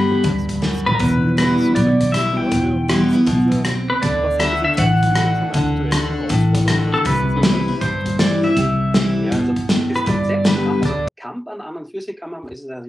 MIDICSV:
0, 0, Header, 1, 5, 480
1, 0, Start_track
1, 0, Tempo, 378072
1, 1266, Time_signature, 4, 2, 24, 8
1, 14075, End_track
2, 0, Start_track
2, 0, Title_t, "Pedal steel guitar"
2, 0, Program_c, 0, 26
2, 0, Note_on_c, 0, 83, 92
2, 1097, Note_on_c, 0, 71, 72
2, 1144, Note_off_c, 0, 83, 0
2, 1196, Note_off_c, 0, 71, 0
2, 1203, Note_on_c, 0, 70, 64
2, 1266, Note_off_c, 0, 70, 0
2, 1272, Note_on_c, 0, 71, 80
2, 1739, Note_off_c, 0, 71, 0
2, 1754, Note_on_c, 0, 71, 67
2, 2218, Note_off_c, 0, 71, 0
2, 2223, Note_on_c, 0, 74, 83
2, 2694, Note_on_c, 0, 76, 79
2, 2720, Note_off_c, 0, 74, 0
2, 3003, Note_off_c, 0, 76, 0
2, 3008, Note_on_c, 0, 79, 74
2, 3973, Note_off_c, 0, 79, 0
2, 4948, Note_on_c, 0, 71, 73
2, 5096, Note_off_c, 0, 71, 0
2, 5101, Note_on_c, 0, 74, 86
2, 5551, Note_off_c, 0, 74, 0
2, 5580, Note_on_c, 0, 76, 80
2, 5882, Note_off_c, 0, 76, 0
2, 5897, Note_on_c, 0, 76, 82
2, 6072, Note_off_c, 0, 76, 0
2, 6083, Note_on_c, 0, 78, 89
2, 8424, Note_off_c, 0, 78, 0
2, 8808, Note_on_c, 0, 69, 64
2, 8967, Note_off_c, 0, 69, 0
2, 8967, Note_on_c, 0, 71, 80
2, 9429, Note_off_c, 0, 71, 0
2, 9444, Note_on_c, 0, 71, 73
2, 9914, Note_off_c, 0, 71, 0
2, 9919, Note_on_c, 0, 72, 87
2, 10359, Note_off_c, 0, 72, 0
2, 10407, Note_on_c, 0, 74, 89
2, 10714, Note_on_c, 0, 76, 94
2, 10716, Note_off_c, 0, 74, 0
2, 11614, Note_off_c, 0, 76, 0
2, 12640, Note_on_c, 0, 71, 67
2, 12801, Note_off_c, 0, 71, 0
2, 12808, Note_on_c, 0, 74, 84
2, 13290, Note_off_c, 0, 74, 0
2, 13307, Note_on_c, 0, 71, 74
2, 13775, Note_off_c, 0, 71, 0
2, 13780, Note_on_c, 0, 74, 85
2, 14075, Note_off_c, 0, 74, 0
2, 14075, End_track
3, 0, Start_track
3, 0, Title_t, "Steel-string acoustic guitar"
3, 0, Program_c, 1, 25
3, 0, Note_on_c, 1, 43, 78
3, 0, Note_on_c, 1, 50, 51
3, 0, Note_on_c, 1, 55, 52
3, 0, Note_on_c, 1, 59, 57
3, 0, Note_on_c, 1, 67, 57
3, 271, Note_off_c, 1, 43, 0
3, 284, Note_off_c, 1, 50, 0
3, 289, Note_off_c, 1, 55, 0
3, 291, Note_off_c, 1, 59, 0
3, 296, Note_off_c, 1, 67, 0
3, 301, Note_on_c, 1, 43, 74
3, 767, Note_off_c, 1, 43, 0
3, 785, Note_on_c, 1, 42, 70
3, 1249, Note_off_c, 1, 42, 0
3, 1262, Note_on_c, 1, 40, 79
3, 1741, Note_on_c, 1, 52, 54
3, 1753, Note_on_c, 1, 55, 55
3, 1758, Note_on_c, 1, 64, 56
3, 1759, Note_on_c, 1, 59, 53
3, 2191, Note_off_c, 1, 40, 0
3, 2207, Note_off_c, 1, 52, 0
3, 2213, Note_off_c, 1, 55, 0
3, 2216, Note_off_c, 1, 59, 0
3, 2216, Note_off_c, 1, 64, 0
3, 2239, Note_on_c, 1, 47, 80
3, 2717, Note_on_c, 1, 52, 50
3, 2717, Note_on_c, 1, 55, 51
3, 2728, Note_on_c, 1, 59, 53
3, 2734, Note_on_c, 1, 64, 59
3, 3159, Note_off_c, 1, 47, 0
3, 3175, Note_off_c, 1, 52, 0
3, 3175, Note_off_c, 1, 55, 0
3, 3181, Note_off_c, 1, 59, 0
3, 3184, Note_off_c, 1, 64, 0
3, 3192, Note_on_c, 1, 40, 77
3, 3660, Note_on_c, 1, 52, 50
3, 3671, Note_on_c, 1, 55, 55
3, 3683, Note_on_c, 1, 59, 60
3, 3685, Note_on_c, 1, 64, 64
3, 3955, Note_off_c, 1, 64, 0
3, 3963, Note_off_c, 1, 52, 0
3, 3968, Note_off_c, 1, 55, 0
3, 3970, Note_on_c, 1, 64, 60
3, 3974, Note_off_c, 1, 59, 0
3, 3989, Note_on_c, 1, 59, 44
3, 4116, Note_off_c, 1, 40, 0
3, 4137, Note_off_c, 1, 64, 0
3, 4144, Note_on_c, 1, 47, 75
3, 4146, Note_off_c, 1, 59, 0
3, 4609, Note_off_c, 1, 47, 0
3, 4638, Note_on_c, 1, 60, 77
3, 5096, Note_off_c, 1, 60, 0
3, 5112, Note_on_c, 1, 50, 79
3, 5571, Note_off_c, 1, 50, 0
3, 5586, Note_on_c, 1, 50, 52
3, 5593, Note_on_c, 1, 57, 53
3, 5596, Note_on_c, 1, 62, 57
3, 5605, Note_on_c, 1, 66, 61
3, 6050, Note_off_c, 1, 50, 0
3, 6054, Note_off_c, 1, 57, 0
3, 6055, Note_off_c, 1, 62, 0
3, 6058, Note_on_c, 1, 45, 79
3, 6060, Note_off_c, 1, 66, 0
3, 6544, Note_on_c, 1, 50, 51
3, 6552, Note_on_c, 1, 57, 53
3, 6554, Note_on_c, 1, 62, 55
3, 6566, Note_on_c, 1, 66, 59
3, 6989, Note_off_c, 1, 45, 0
3, 7009, Note_off_c, 1, 50, 0
3, 7013, Note_off_c, 1, 57, 0
3, 7014, Note_off_c, 1, 62, 0
3, 7020, Note_off_c, 1, 66, 0
3, 7033, Note_on_c, 1, 50, 78
3, 7489, Note_off_c, 1, 50, 0
3, 7504, Note_on_c, 1, 50, 52
3, 7517, Note_on_c, 1, 57, 52
3, 7521, Note_on_c, 1, 62, 57
3, 7526, Note_on_c, 1, 66, 58
3, 7969, Note_off_c, 1, 50, 0
3, 7975, Note_off_c, 1, 57, 0
3, 7977, Note_off_c, 1, 62, 0
3, 7980, Note_off_c, 1, 66, 0
3, 7989, Note_on_c, 1, 45, 71
3, 8477, Note_on_c, 1, 50, 50
3, 8486, Note_on_c, 1, 57, 52
3, 8487, Note_on_c, 1, 62, 56
3, 8498, Note_on_c, 1, 66, 57
3, 8914, Note_off_c, 1, 45, 0
3, 8935, Note_off_c, 1, 50, 0
3, 8940, Note_off_c, 1, 57, 0
3, 8940, Note_off_c, 1, 62, 0
3, 8946, Note_off_c, 1, 66, 0
3, 8949, Note_on_c, 1, 48, 74
3, 9431, Note_on_c, 1, 52, 54
3, 9435, Note_on_c, 1, 55, 59
3, 9439, Note_on_c, 1, 60, 55
3, 9449, Note_on_c, 1, 64, 63
3, 9728, Note_off_c, 1, 52, 0
3, 9729, Note_off_c, 1, 55, 0
3, 9731, Note_off_c, 1, 60, 0
3, 9736, Note_off_c, 1, 64, 0
3, 9749, Note_on_c, 1, 64, 55
3, 9770, Note_on_c, 1, 60, 42
3, 9874, Note_off_c, 1, 48, 0
3, 9906, Note_off_c, 1, 64, 0
3, 9916, Note_off_c, 1, 60, 0
3, 9925, Note_on_c, 1, 43, 78
3, 10397, Note_on_c, 1, 52, 54
3, 10408, Note_on_c, 1, 55, 54
3, 10417, Note_on_c, 1, 60, 52
3, 10417, Note_on_c, 1, 64, 61
3, 10689, Note_off_c, 1, 64, 0
3, 10690, Note_off_c, 1, 52, 0
3, 10695, Note_off_c, 1, 55, 0
3, 10700, Note_off_c, 1, 60, 0
3, 10704, Note_on_c, 1, 64, 54
3, 10716, Note_on_c, 1, 60, 41
3, 10841, Note_off_c, 1, 43, 0
3, 10862, Note_off_c, 1, 64, 0
3, 10869, Note_off_c, 1, 60, 0
3, 10884, Note_on_c, 1, 48, 74
3, 11353, Note_on_c, 1, 52, 49
3, 11365, Note_on_c, 1, 55, 56
3, 11369, Note_on_c, 1, 60, 58
3, 11374, Note_on_c, 1, 64, 63
3, 11800, Note_off_c, 1, 48, 0
3, 11812, Note_off_c, 1, 52, 0
3, 11818, Note_off_c, 1, 55, 0
3, 11820, Note_off_c, 1, 60, 0
3, 11822, Note_off_c, 1, 64, 0
3, 11832, Note_on_c, 1, 47, 76
3, 12291, Note_off_c, 1, 47, 0
3, 12310, Note_on_c, 1, 45, 80
3, 12770, Note_off_c, 1, 45, 0
3, 12775, Note_on_c, 1, 43, 81
3, 13259, Note_on_c, 1, 50, 58
3, 13267, Note_on_c, 1, 55, 58
3, 13274, Note_on_c, 1, 59, 58
3, 13279, Note_on_c, 1, 67, 62
3, 13704, Note_off_c, 1, 43, 0
3, 13724, Note_off_c, 1, 50, 0
3, 13728, Note_off_c, 1, 55, 0
3, 13731, Note_off_c, 1, 59, 0
3, 13734, Note_off_c, 1, 67, 0
3, 13747, Note_on_c, 1, 50, 79
3, 14075, Note_off_c, 1, 50, 0
3, 14075, End_track
4, 0, Start_track
4, 0, Title_t, "Fingered electric bass"
4, 0, Program_c, 2, 33
4, 307, Note_on_c, 2, 38, 70
4, 1085, Note_off_c, 2, 38, 0
4, 1266, Note_on_c, 2, 28, 76
4, 2045, Note_off_c, 2, 28, 0
4, 2231, Note_on_c, 2, 35, 65
4, 3008, Note_off_c, 2, 35, 0
4, 3192, Note_on_c, 2, 28, 77
4, 3969, Note_off_c, 2, 28, 0
4, 4152, Note_on_c, 2, 35, 67
4, 4929, Note_off_c, 2, 35, 0
4, 5108, Note_on_c, 2, 38, 80
4, 5887, Note_off_c, 2, 38, 0
4, 6066, Note_on_c, 2, 33, 75
4, 6845, Note_off_c, 2, 33, 0
4, 7032, Note_on_c, 2, 38, 80
4, 7809, Note_off_c, 2, 38, 0
4, 7994, Note_on_c, 2, 33, 67
4, 8770, Note_off_c, 2, 33, 0
4, 8956, Note_on_c, 2, 36, 84
4, 9731, Note_off_c, 2, 36, 0
4, 9917, Note_on_c, 2, 31, 73
4, 10691, Note_off_c, 2, 31, 0
4, 10876, Note_on_c, 2, 36, 82
4, 11650, Note_off_c, 2, 36, 0
4, 11835, Note_on_c, 2, 31, 73
4, 12609, Note_off_c, 2, 31, 0
4, 12786, Note_on_c, 2, 31, 83
4, 13563, Note_off_c, 2, 31, 0
4, 13740, Note_on_c, 2, 38, 74
4, 14075, Note_off_c, 2, 38, 0
4, 14075, End_track
5, 0, Start_track
5, 0, Title_t, "Drums"
5, 304, Note_on_c, 9, 42, 49
5, 309, Note_on_c, 9, 36, 98
5, 431, Note_off_c, 9, 42, 0
5, 436, Note_off_c, 9, 36, 0
5, 622, Note_on_c, 9, 36, 65
5, 624, Note_on_c, 9, 42, 51
5, 749, Note_off_c, 9, 36, 0
5, 750, Note_off_c, 9, 42, 0
5, 793, Note_on_c, 9, 38, 55
5, 920, Note_off_c, 9, 38, 0
5, 1105, Note_on_c, 9, 43, 70
5, 1232, Note_off_c, 9, 43, 0
5, 1272, Note_on_c, 9, 42, 49
5, 1273, Note_on_c, 9, 36, 96
5, 1399, Note_off_c, 9, 42, 0
5, 1400, Note_off_c, 9, 36, 0
5, 1755, Note_on_c, 9, 37, 98
5, 1755, Note_on_c, 9, 42, 56
5, 1882, Note_off_c, 9, 37, 0
5, 1882, Note_off_c, 9, 42, 0
5, 2231, Note_on_c, 9, 42, 53
5, 2236, Note_on_c, 9, 36, 90
5, 2358, Note_off_c, 9, 42, 0
5, 2363, Note_off_c, 9, 36, 0
5, 2548, Note_on_c, 9, 36, 65
5, 2548, Note_on_c, 9, 42, 57
5, 2675, Note_off_c, 9, 36, 0
5, 2675, Note_off_c, 9, 42, 0
5, 2719, Note_on_c, 9, 37, 95
5, 2719, Note_on_c, 9, 42, 59
5, 2846, Note_off_c, 9, 37, 0
5, 2846, Note_off_c, 9, 42, 0
5, 3196, Note_on_c, 9, 42, 56
5, 3197, Note_on_c, 9, 36, 90
5, 3323, Note_off_c, 9, 42, 0
5, 3324, Note_off_c, 9, 36, 0
5, 3676, Note_on_c, 9, 37, 104
5, 3676, Note_on_c, 9, 42, 54
5, 3803, Note_off_c, 9, 37, 0
5, 3803, Note_off_c, 9, 42, 0
5, 4154, Note_on_c, 9, 42, 58
5, 4155, Note_on_c, 9, 36, 101
5, 4281, Note_off_c, 9, 42, 0
5, 4282, Note_off_c, 9, 36, 0
5, 4464, Note_on_c, 9, 42, 58
5, 4466, Note_on_c, 9, 36, 69
5, 4591, Note_off_c, 9, 42, 0
5, 4593, Note_off_c, 9, 36, 0
5, 4630, Note_on_c, 9, 37, 97
5, 4630, Note_on_c, 9, 42, 57
5, 4757, Note_off_c, 9, 37, 0
5, 4757, Note_off_c, 9, 42, 0
5, 5110, Note_on_c, 9, 42, 52
5, 5113, Note_on_c, 9, 36, 93
5, 5237, Note_off_c, 9, 42, 0
5, 5240, Note_off_c, 9, 36, 0
5, 5586, Note_on_c, 9, 37, 98
5, 5586, Note_on_c, 9, 42, 53
5, 5713, Note_off_c, 9, 37, 0
5, 5713, Note_off_c, 9, 42, 0
5, 6065, Note_on_c, 9, 42, 55
5, 6071, Note_on_c, 9, 36, 94
5, 6192, Note_off_c, 9, 42, 0
5, 6198, Note_off_c, 9, 36, 0
5, 6382, Note_on_c, 9, 42, 52
5, 6384, Note_on_c, 9, 36, 70
5, 6509, Note_off_c, 9, 42, 0
5, 6511, Note_off_c, 9, 36, 0
5, 6545, Note_on_c, 9, 37, 103
5, 6545, Note_on_c, 9, 42, 56
5, 6672, Note_off_c, 9, 37, 0
5, 6672, Note_off_c, 9, 42, 0
5, 7030, Note_on_c, 9, 42, 59
5, 7035, Note_on_c, 9, 36, 92
5, 7157, Note_off_c, 9, 42, 0
5, 7162, Note_off_c, 9, 36, 0
5, 7518, Note_on_c, 9, 37, 100
5, 7518, Note_on_c, 9, 42, 61
5, 7645, Note_off_c, 9, 37, 0
5, 7645, Note_off_c, 9, 42, 0
5, 7999, Note_on_c, 9, 36, 89
5, 8000, Note_on_c, 9, 42, 52
5, 8126, Note_off_c, 9, 36, 0
5, 8127, Note_off_c, 9, 42, 0
5, 8311, Note_on_c, 9, 36, 71
5, 8313, Note_on_c, 9, 42, 58
5, 8438, Note_off_c, 9, 36, 0
5, 8440, Note_off_c, 9, 42, 0
5, 8479, Note_on_c, 9, 37, 107
5, 8479, Note_on_c, 9, 42, 58
5, 8606, Note_off_c, 9, 37, 0
5, 8606, Note_off_c, 9, 42, 0
5, 8958, Note_on_c, 9, 42, 53
5, 8959, Note_on_c, 9, 36, 106
5, 9084, Note_off_c, 9, 42, 0
5, 9086, Note_off_c, 9, 36, 0
5, 9435, Note_on_c, 9, 38, 98
5, 9435, Note_on_c, 9, 42, 56
5, 9562, Note_off_c, 9, 38, 0
5, 9562, Note_off_c, 9, 42, 0
5, 9921, Note_on_c, 9, 36, 92
5, 9925, Note_on_c, 9, 42, 53
5, 10048, Note_off_c, 9, 36, 0
5, 10052, Note_off_c, 9, 42, 0
5, 10231, Note_on_c, 9, 36, 69
5, 10232, Note_on_c, 9, 42, 57
5, 10358, Note_off_c, 9, 36, 0
5, 10359, Note_off_c, 9, 42, 0
5, 10401, Note_on_c, 9, 38, 109
5, 10401, Note_on_c, 9, 42, 63
5, 10528, Note_off_c, 9, 38, 0
5, 10528, Note_off_c, 9, 42, 0
5, 10875, Note_on_c, 9, 42, 58
5, 10877, Note_on_c, 9, 36, 99
5, 11002, Note_off_c, 9, 42, 0
5, 11003, Note_off_c, 9, 36, 0
5, 11354, Note_on_c, 9, 38, 106
5, 11354, Note_on_c, 9, 42, 58
5, 11481, Note_off_c, 9, 38, 0
5, 11481, Note_off_c, 9, 42, 0
5, 11832, Note_on_c, 9, 42, 57
5, 11834, Note_on_c, 9, 36, 99
5, 11959, Note_off_c, 9, 42, 0
5, 11961, Note_off_c, 9, 36, 0
5, 12141, Note_on_c, 9, 42, 57
5, 12143, Note_on_c, 9, 36, 72
5, 12268, Note_off_c, 9, 42, 0
5, 12270, Note_off_c, 9, 36, 0
5, 12304, Note_on_c, 9, 38, 108
5, 12304, Note_on_c, 9, 42, 60
5, 12431, Note_off_c, 9, 38, 0
5, 12431, Note_off_c, 9, 42, 0
5, 12788, Note_on_c, 9, 36, 99
5, 12788, Note_on_c, 9, 42, 50
5, 12915, Note_off_c, 9, 36, 0
5, 12915, Note_off_c, 9, 42, 0
5, 13267, Note_on_c, 9, 38, 106
5, 13267, Note_on_c, 9, 42, 55
5, 13394, Note_off_c, 9, 38, 0
5, 13394, Note_off_c, 9, 42, 0
5, 13749, Note_on_c, 9, 36, 101
5, 13750, Note_on_c, 9, 42, 53
5, 13876, Note_off_c, 9, 36, 0
5, 13877, Note_off_c, 9, 42, 0
5, 14075, End_track
0, 0, End_of_file